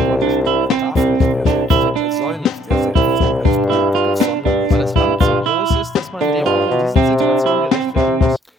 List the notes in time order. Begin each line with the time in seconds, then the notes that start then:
Already playing: C2 C4
0.20 D4, closed hi-hat
0.45 E4, closed hi-hat
0.70 C4, snare, closed hi-hat
0.95 C2 C4, kick, closed hi-hat
1.20 C2, kick, closed hi-hat
1.45 C2 D4, kick, snare, closed hi-hat
1.70 C2 E4, kick, closed hi-hat
1.96 D4, closed hi-hat
2.21 closed hi-hat
2.45 snare, closed hi-hat
2.70 G2 C4, kick, closed hi-hat
2.95 C2 E4, kick, closed hi-hat
3.20 C2, kick, closed hi-hat
3.45 G2 D4, kick, closed hi-hat
3.70 E4, snare, closed hi-hat
3.95 F4, closed hi-hat
4.20 D4, snare, closed hi-hat
4.45 G2 D4, kick, closed hi-hat
4.71 G2, kick, closed hi-hat
4.96 G2 E4, kick, closed hi-hat
5.21 G2 F4, kick, closed hi-hat
5.46 E4, closed hi-hat
5.70 kick, closed hi-hat
5.95 snare, closed hi-hat
6.20 D3 D4, closed hi-hat
6.45 G2 F4, closed hi-hat
6.70 B2, closed hi-hat
6.96 C3 C4, kick, closed hi-hat
7.20 D4, closed hi-hat
7.46 E4, closed hi-hat
7.71 C4, snare, closed hi-hat
7.96 C3 C4, kick, snare, closed hi-hat
8.21 C3, kick, closed hi-hat